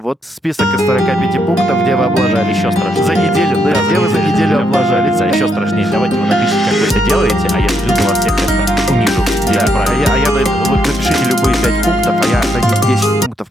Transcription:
0.59 grand piano G2, steel-string acoustic guitar A#4
0.78 steel-string acoustic guitar G#4
0.98 grand piano F3, steel-string acoustic guitar G4
1.18 grand piano G3
1.38 grand piano A#3
1.57 grand piano G3, steel-string acoustic guitar F4
1.97 grand piano D3
2.16 grand piano G2, steel-string acoustic guitar D#4
2.36 steel-string acoustic guitar F4
2.56 grand piano F3
2.76 grand piano G3, steel-string acoustic guitar G4
2.96 grand piano A#3, steel-string acoustic guitar G4
3.15 grand piano G3, steel-string acoustic guitar F4
3.35 steel-string acoustic guitar G4
3.54 grand piano D3, steel-string acoustic guitar G4
3.74 grand piano G#2, steel-string acoustic guitar A#4
3.95 steel-string acoustic guitar G#4
4.14 grand piano F3, steel-string acoustic guitar G4
4.34 grand piano G#3
4.53 grand piano C4
4.73 grand piano G#3, steel-string acoustic guitar F4
5.12 grand piano D#3
5.33 grand piano G#2, steel-string acoustic guitar D#4
5.52 steel-string acoustic guitar F4
5.72 grand piano F3
5.92 grand piano G#3, steel-string acoustic guitar G4
6.11 grand piano C4, steel-string acoustic guitar G4, reverse cymbal
6.31 grand piano G#3, steel-string acoustic guitar F4
6.51 steel-string acoustic guitar G4
6.70 grand piano D#3, steel-string acoustic guitar G#4
6.90 808-style bass G1, grand piano G2, analog synth pad G4 F5 A#5, steel-string acoustic guitar A#4, closed hi-hat
7.10 steel-string acoustic guitar G#4, synth bell D6, closed hi-hat
7.30 808-style bass D2, grand piano F3, steel-string acoustic guitar G4, cross-stick, closed hi-hat
7.49 grand piano G3, closed hi-hat
7.59 808-style bass G1
7.69 grand piano A#3, snare, closed hi-hat
7.79 closed hi-hat
7.89 grand piano G3, steel-string acoustic guitar F4, closed hi-hat
7.96 808-style bass G2, snare, closed hi-hat
8.02 closed hi-hat
8.09 closed hi-hat
8.14 808-style bass G1, closed hi-hat
8.22 closed hi-hat
8.28 808-style bass G1, grand piano D3, synth bell D#6, closed hi-hat
8.38 snare
8.48 808-style bass G1, grand piano G2, steel-string acoustic guitar D#4, synth bell F6, closed hi-hat
8.67 steel-string acoustic guitar F4, closed hi-hat
8.78 snare
8.88 grand piano F3, cross-stick, closed hi-hat
8.97 808-style bass G2
9.07 808-style bass G1, grand piano G3, steel-string acoustic guitar G4, synth bell G6, snare, closed hi-hat
9.17 808-style bass G1
9.27 grand piano A#3, steel-string acoustic guitar G4, snare, closed hi-hat
9.32 closed hi-hat
9.37 closed hi-hat
9.42 closed hi-hat
9.47 808-style bass G2, grand piano G3, steel-string acoustic guitar F4, closed hi-hat
9.53 closed hi-hat
9.60 closed hi-hat
9.66 808-style bass G1, steel-string acoustic guitar G4, synth bell F6, closed hi-hat
9.86 grand piano D3, steel-string acoustic guitar G4, synth bell D#6, closed hi-hat
10.06 808-style bass G#1, grand piano G#2, analog synth pad G#3 C6, steel-string acoustic guitar A#4, closed hi-hat
10.25 steel-string acoustic guitar G#4, synth bell D6, closed hi-hat
10.45 grand piano F3, steel-string acoustic guitar G4, cross-stick, closed hi-hat
10.55 808-style bass G#2
10.65 808-style bass G#1, grand piano G#3, closed hi-hat
10.75 808-style bass G#1
10.85 grand piano C4, snare, closed hi-hat
10.95 closed hi-hat
11.05 808-style bass D#2, grand piano G#3, steel-string acoustic guitar F4, closed hi-hat
11.11 snare, closed hi-hat
11.18 closed hi-hat
11.24 closed hi-hat
11.31 closed hi-hat
11.38 closed hi-hat
11.44 808-style bass G#1, grand piano D#3, synth bell D#6, closed hi-hat
11.54 snare
11.64 808-style bass G#1, grand piano G#2, steel-string acoustic guitar D#4, synth bell F6, closed hi-hat
11.83 steel-string acoustic guitar F4, closed hi-hat
12.03 grand piano F3, closed hi-hat
12.23 grand piano G#3, steel-string acoustic guitar G4, synth bell D#6, snare, closed hi-hat
12.33 808-style bass G#1
12.42 grand piano C4, steel-string acoustic guitar G4, snare, closed hi-hat
12.63 808-style bass G#2, grand piano G#3, steel-string acoustic guitar F4, synth bell C6, closed hi-hat
12.69 cross-stick, closed hi-hat
12.76 closed hi-hat
12.82 808-style bass G#2, steel-string acoustic guitar G4, synth bell D6, closed hi-hat
13.02 grand piano D#3, steel-string acoustic guitar G#4, synth bell D#6, open hi-hat
13.22 grand piano G2, analog synth pad G4 A#5, steel-string acoustic guitar A#4, closed hi-hat

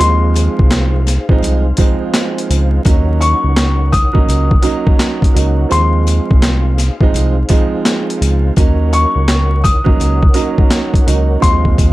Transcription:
Already playing: grand piano F3, tonewheel organ D#4
0.00 analog synth bass D#2, grand piano G#3 C4 D#4, tonewheel organ G#4 C5 F5, upright piano C6, closed hi-hat
0.35 closed hi-hat, sleigh bells
0.59 analog synth bass C2, kick
0.71 snare, clap, closed hi-hat, sleigh bells
1.07 snare, closed hi-hat, sleigh bells
1.29 analog synth bass A#1, grand piano F3 G#3 C4 D#4, kick
1.43 analog synth bass C2, closed hi-hat, sleigh bells
1.77 grand piano F3 G#3 C4 D#4, kick, closed hi-hat, sleigh bells
2.14 snare, clap, closed hi-hat, sleigh bells
2.38 closed hi-hat
2.50 analog synth bass C#2, closed hi-hat, sleigh bells
2.85 analog synth bass D#2, grand piano F#3 A#3 C#4 D#4, tonewheel organ D#4 A#4 C#5 F#5, kick, closed hi-hat, sleigh bells
3.21 upright piano C#6, closed hi-hat, sleigh bells
3.44 analog synth bass C#2
3.57 snare, clap, closed hi-hat, sleigh bells
3.92 upright piano D#6, kick, closed hi-hat, sleigh bells
4.13 analog synth bass A#1, grand piano F#3 A#3 C#4 D#4, kick
4.28 analog synth bass C#2, closed hi-hat, sleigh bells
4.51 kick
4.62 grand piano F#3 A#3 C#4 D#4, closed hi-hat, sleigh bells
4.87 kick
5.00 snare, clap, closed hi-hat, sleigh bells
5.22 kick, closed hi-hat
5.33 analog synth bass C#2, grand piano F#3 A#3 C#4 D#4, closed hi-hat, sleigh bells
5.69 analog synth bass D#2, grand piano F3 G#3 C4 D#4, tonewheel organ G#4 C5 F5, upright piano C6, closed hi-hat, sleigh bells
6.07 closed hi-hat, sleigh bells
6.31 analog synth bass C2, kick
6.43 snare, clap, closed hi-hat, sleigh bells
6.78 snare, closed hi-hat, sleigh bells
7.01 analog synth bass A#1, grand piano F3 G#3 C4 D#4, kick
7.14 analog synth bass C2, closed hi-hat, sleigh bells
7.49 grand piano F3 G#3 C4 D#4, kick, closed hi-hat, sleigh bells
7.85 snare, clap, closed hi-hat, sleigh bells
8.10 closed hi-hat
8.21 analog synth bass C#2, closed hi-hat, sleigh bells
8.56 analog synth bass D#2, grand piano F#3 A#3 C#4 D#4, tonewheel organ A#4 C#5 F#5, kick, closed hi-hat, sleigh bells
8.93 upright piano C#6, closed hi-hat, sleigh bells
9.15 analog synth bass C#2
9.28 snare, clap, closed hi-hat, sleigh bells
9.64 upright piano D#6, kick, closed hi-hat, sleigh bells
9.84 analog synth bass A#1, grand piano F#3 A#3 C#4 D#4, kick
10.00 analog synth bass C#2, closed hi-hat, sleigh bells
10.23 kick
10.34 grand piano F#3 A#3 C#4 D#4, closed hi-hat, sleigh bells
10.58 kick
10.71 snare, clap, closed hi-hat, sleigh bells
10.94 kick, closed hi-hat
11.05 analog synth bass C#2, grand piano F#3 A#3 C#4 D#4, closed hi-hat, sleigh bells
11.40 analog synth bass D#2, grand piano F3 G#3 C4 D#4, tonewheel organ G#4 C5 F5, upright piano C6, kick, closed hi-hat, sleigh bells
11.65 kick
11.78 kick, closed hi-hat, sleigh bells

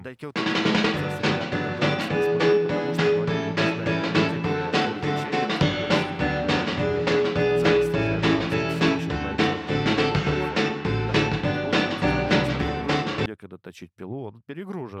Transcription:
0.36 snare
0.46 snare
0.55 snare
0.65 snare
0.74 snare
0.84 snare
0.94 steel-string acoustic guitar G2 D3 F#3 B3 D4 G4, brush sweep, kick
1.23 steel-string acoustic guitar G2 D3 F#3 B3 D4 G4, snare, hi-hat pedal
1.40 snare
1.52 steel-string acoustic guitar G2 D3 F#3 B3 D4 G4, brush sweep, kick
1.81 steel-string acoustic guitar G2 D3 F#3 B3 D4 G4, snare, hi-hat pedal
1.98 snare
2.10 steel-string acoustic guitar E3 B3 D4 G#4, brush sweep, kick
2.40 steel-string acoustic guitar E3 B3 D4 G#4, snare, hi-hat pedal
2.69 steel-string acoustic guitar E3 B3 D4 G#4, brush sweep, kick
2.98 steel-string acoustic guitar E3 B3 D4 G#4, snare, hi-hat pedal
3.27 steel-string acoustic guitar A2 E3 G3 C#4 E4 A4, brush sweep, kick
3.57 steel-string acoustic guitar A2 E3 G3 C#4 E4 A4, snare, hi-hat pedal
3.86 steel-string acoustic guitar A2 E3 G3 C#4 E4 A4, brush sweep, kick
4.03 snare
4.15 steel-string acoustic guitar A2 E3 G3 C#4 E4 A4, snare, hi-hat pedal
4.44 steel-string acoustic guitar D3 A3 C4 F#4 A4, brush sweep, kick
4.73 steel-string acoustic guitar D3 A3 C4 F#4 A4, snare, hi-hat pedal
5.02 steel-string acoustic guitar D3 A3 C4 F#4 A4, brush sweep, kick
5.32 steel-string acoustic guitar D3 A3 C4 F#4 A4, hi-hat pedal
5.49 snare
5.61 upright bass G1, steel-string acoustic guitar D3 F#3 B3 D4 G4, brush sweep, kick, crash
5.90 steel-string acoustic guitar D3 F#3 B3 D4 G4, snare, hi-hat pedal
6.19 upright bass D2, steel-string acoustic guitar D3 F#3 B3 D4 G4, brush sweep, kick
6.48 steel-string acoustic guitar D3 F#3 B3 D4 G4, snare, hi-hat pedal
6.58 snare
6.66 snare
6.68 snare
6.77 upright bass E1, steel-string acoustic guitar E3 B3 D4 G#4, brush sweep, kick
7.07 steel-string acoustic guitar E3 B3 D4 G#4, snare, hi-hat pedal
7.24 snare
7.35 upright bass B1, steel-string acoustic guitar E3 B3 D4 G#4, brush sweep, kick
7.64 steel-string acoustic guitar E3 B3 D4 G#4, snare, hi-hat pedal
7.93 upright bass A1, steel-string acoustic guitar E3 G3 C#4 E4 A4, brush sweep, kick
8.22 steel-string acoustic guitar E3 G3 C#4 E4 A4, snare, hi-hat pedal
8.40 snare
8.51 upright bass E1, steel-string acoustic guitar E3 G3 C#4 E4 A4, brush sweep, kick
8.81 steel-string acoustic guitar E3 G3 C#4 E4 A4, snare, hi-hat pedal
9.10 upright bass D2, steel-string acoustic guitar D3 A3 C4 F#4 A4, brush sweep, kick
9.38 steel-string acoustic guitar D3 A3 C4 F#4 A4, snare, hi-hat pedal
9.68 upright bass A1, steel-string acoustic guitar D3 A3 C4 F#4 A4
9.86 snare
9.97 steel-string acoustic guitar D3 A3 C4 F#4 A4, snare, hi-hat pedal
10.15 kick, crash
10.26 upright bass D2, steel-string acoustic guitar D3 A3 C4 F#4 A4, brush sweep, kick
10.56 steel-string acoustic guitar D3 A3 C4 F#4 A4, snare, hi-hat pedal
10.84 upright bass A1, steel-string acoustic guitar D3 A3 C4 F#4 A4, brush sweep, kick
11.14 steel-string acoustic guitar D3 A3 C4 F#4 A4, snare, hi-hat pedal
11.32 kick, snare
11.43 upright bass G1, steel-string acoustic guitar D3 F#3 B3 D4 G4, brush sweep, kick
11.72 steel-string acoustic guitar D3 F#3 B3 D4 G4, snare, hi-hat pedal
11.90 snare
12.02 upright bass B1, steel-string acoustic guitar D3 F#3 B3 D4 G4, brush sweep, kick
12.30 upright bass C2, steel-string acoustic guitar D3 F#3 B3 D4 G4, snare, hi-hat pedal
12.48 snare
12.59 upright bass D2, steel-string acoustic guitar D3 A3 C4 F#4 A4, brush sweep, kick
12.88 steel-string acoustic guitar D3 A3 C4 F#4 A4, snare, hi-hat pedal
13.07 snare
13.18 upright bass A1, steel-string acoustic guitar D3 A3 C4 F#4 A4, brush sweep, kick

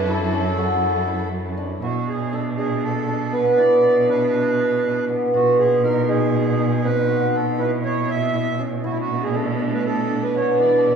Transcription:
Already playing: cello F#2, string section F#3 E4 A4, hammered dulcimer D4 F#4
0.07 hammered dulcimer E4, accordion A4
0.32 hammered dulcimer C#4
0.58 hammered dulcimer F#4
1.08 hammered dulcimer E4
1.57 hammered dulcimer D4
1.82 cello B2, hammered dulcimer E4, accordion F#4
2.08 accordion G#4
2.33 hammered dulcimer D4, accordion A4
2.57 hammered dulcimer D4, accordion G#4
2.84 accordion A4
3.08 hammered dulcimer D4
3.33 hammered dulcimer B3, accordion B4
3.57 cello B2, hammered dulcimer E4, accordion D5
4.08 hammered dulcimer D4, accordion B4
4.34 hammered dulcimer D4
4.83 hammered dulcimer D4
5.09 hammered dulcimer B3
5.34 cello B2, hammered dulcimer F4, accordion F#4
5.59 accordion G#4
5.84 hammered dulcimer D#4, accordion A#4
6.09 hammered dulcimer D#4, accordion G#4
6.58 hammered dulcimer D#4
6.84 hammered dulcimer C4, accordion B4
7.09 cello B2, hammered dulcimer F#4
7.35 accordion A4
7.58 hammered dulcimer E4, accordion B4
7.84 hammered dulcimer E4, accordion C#5
8.09 accordion E5
8.34 hammered dulcimer E4
8.59 hammered dulcimer C#4
8.84 cello B2, string section A3 B3 D4, hammered dulcimer E4, accordion F#4
8.90 accordion E4
9.00 accordion F#4
9.23 accordion G#4
9.35 hammered dulcimer D4, accordion A4
9.59 hammered dulcimer D4
9.73 accordion B4
9.85 accordion A4
10.09 hammered dulcimer D4
10.23 accordion B4
10.35 hammered dulcimer B3, accordion C#5
10.60 cello B2, string section E3 G#3, hammered dulcimer E4, accordion D5

